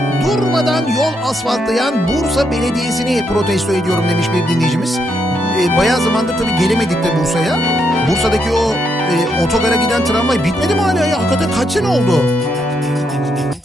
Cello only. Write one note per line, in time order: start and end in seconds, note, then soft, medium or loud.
0.00 0.27 C#3 medium
0.26 0.86 B2 medium
0.87 1.46 A2 medium
1.47 2.06 A3 medium
2.07 2.69 D2 medium
2.68 3.28 E2 medium
3.28 3.88 G2 medium
3.88 4.50 A2 medium
4.48 5.08 B2 medium
5.08 5.67 F#2 medium
5.68 6.28 E2 medium
6.29 6.88 E2 medium
6.90 7.48 E3 medium
7.49 8.08 E2 medium
8.09 8.69 D2 medium
8.70 9.30 D3 medium
9.31 9.91 E2 medium
9.92 10.53 E2 medium
10.54 11.15 F#2 medium
11.16 11.82 F#2 medium
11.80 12.43 B2 medium
12.44 13.09 D3 medium
13.07 13.53 C#3 medium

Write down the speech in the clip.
durmadan yol asfaltlayan Bursa Belediyesi'ni protesto ediyorum demiş bir dinleyicimiz. E, bayağı zamandır tabii gelemedik de Bursa'ya. Bursa'daki o e, otogara giden tramvay bitmedi mi hala ya? Hakikaten kaç sene oldu?